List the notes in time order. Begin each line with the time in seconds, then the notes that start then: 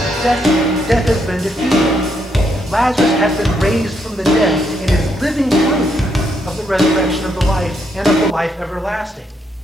0.13 open hi-hat
0.44 snare, open hi-hat
0.76 open hi-hat
0.92 kick
1.07 kick, open hi-hat
1.39 open hi-hat
1.56 snare
1.71 snare, open hi-hat
2.03 open hi-hat
2.35 kick, open hi-hat
2.66 open hi-hat
2.97 snare, open hi-hat
3.29 open hi-hat
3.45 kick
3.60 kick, open hi-hat
3.92 open hi-hat
4.25 snare, open hi-hat
4.57 open hi-hat
4.88 kick, open hi-hat
5.20 open hi-hat
5.51 snare, open hi-hat
5.83 open hi-hat
5.99 kick
6.15 kick, open hi-hat
6.47 open hi-hat
6.78 snare, open hi-hat
7.10 open hi-hat
7.41 kick, open hi-hat
7.74 open hi-hat
8.05 snare, open hi-hat